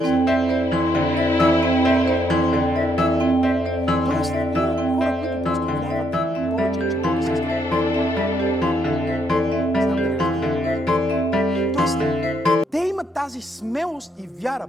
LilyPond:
<<
  \new Staff \with { instrumentName = "Flute" } { \time 7/8 \key f \major \tempo 4 = 133 r8 e''8 r4. e''8 e'''8 | r8 e''8 r4. e''8 e'''8 | r8 e''8 r8 e'''8 r8 e''8 e'''8 | r8 e''8 r8 e'''8 r8 e''8 e'''8 |
r8 e''8 r8 c'''8 r8 e''8 c'''8 | r8 e''8 r8 c'''8 r8 e''8 c'''8 | r8 e''8 r8 c'''8 r8 e''8 c'''8 | r8 e''8 r8 c'''8 r8 e''8 c'''8 | }
  \new Staff \with { instrumentName = "Vibraphone" } { \time 7/8 \key f \major g''8 e''8 d''8 c'''8 g''8 d''8 e''8 | g''8 e''8 d''8 c'''8 g''8 d''8 e''8 | g''8 e''8 d''8 c'''8 g''8 d''8 e''8 | g''8 e''8 d''8 c'''8 g''8 d''8 e''8 |
e''8 d''8 c''8 f''8 e''8 c''8 d''8 | e''8 d''8 c''8 f''8 e''8 c''8 d''8 | e''8 d''8 c''8 f''8 e''8 c''8 d''8 | e''8 d''8 c''8 f''8 e''8 c''8 d''8 | }
  \new Staff \with { instrumentName = "Marimba" } { \time 7/8 \key f \major c'8 d''8 c''8 e'8 d''8 e'8 d''8 | c'8 d''8 c''8 e'8 d''8 e'8 d''8 | c'8 d''8 c''8 e'8 d''8 e'8 d''8 | c'8 d''8 c''8 e'8 d''8 e'8 d''8 |
c'8 a'8 g'8 e'8 a'8 e'8 a'8 | c'8 a'8 g'8 e'8 a'8 e'8 a'8 | c'8 a'8 g'8 e'8 a'8 e'8 a'8 | c'8 a'8 g'8 e'8 a'8 e'8 a'8 | }
  \new Staff \with { instrumentName = "String section" } { \time 7/8 \key f \major <e' c''>2.~ <e' c''>8~ | <e' c''>2. r8 | r2. r8 | r2. r8 |
<d' a'>2.~ <d' a'>8~ | <d' a'>2. r8 | r2. r8 | r2. r8 | }
  \new Staff \with { instrumentName = "Grand piano" } { \clef bass \time 7/8 \key f \major r8 c'8 r8 e8 d8 r8 e8 | r8 c'8 r8 e8 d8 r8 e8 | r8 c'8 r8 e8 d8 r8 e8 | r8 c'8 r8 e8 d8 r8 e8 |
r8 g8 r8 e8 d8 r8 e8 | r8 g8 r8 e8 d8 r8 e8 | r8 g8 r8 e8 d8 r8 e8 | r8 g8 r8 e8 d8 r8 e8 | }
  \new Staff \with { instrumentName = "Bass clarinet" } { \clef bass \time 7/8 \key f \major f,2.~ f,8~ | f,2.~ f,8~ | f,2.~ f,8~ | f,2.~ f,8 |
f,2.~ f,8~ | f,2.~ f,8~ | f,2.~ f,8~ | f,2.~ f,8 | }
>>